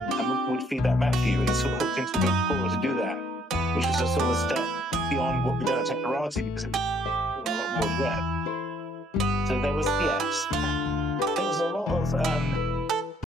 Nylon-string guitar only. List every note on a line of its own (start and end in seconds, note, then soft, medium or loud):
0.08 0.63 C4 soft
0.08 0.63 D4 soft
0.08 0.63 F4 medium
0.78 1.44 B2 medium
1.47 2.02 A3 medium
1.47 2.01 B3 soft
1.47 2.02 D#5 medium
2.16 2.82 F#3 medium
2.83 3.38 A3 soft
2.83 3.38 B3 soft
2.83 3.38 D#4 medium
3.51 4.19 E3 medium
4.20 4.77 A3 soft
4.20 4.78 B3 soft
4.20 4.78 E4 medium
4.92 5.63 E3 medium
5.64 6.21 D4 soft
5.64 6.22 E4 soft
5.64 6.21 G#4 soft
6.35 7.04 A3 medium
7.05 7.63 A4 soft
7.05 7.63 C5 medium
7.05 7.63 E5 soft
7.75 8.44 E3 medium
8.46 9.01 E4 soft
8.46 9.01 A4 soft
8.46 9.01 C5 soft
9.14 9.80 G3 medium
9.82 10.37 D4 soft
9.82 10.37 G4 soft
9.82 10.38 B4 medium
10.50 11.17 D3 medium
11.18 11.73 D4 soft
11.18 11.73 G4 soft
11.18 11.74 B4 medium
11.86 12.53 E3 medium
12.55 13.09 E4 medium
12.55 13.09 A4 soft
12.55 13.10 B4 medium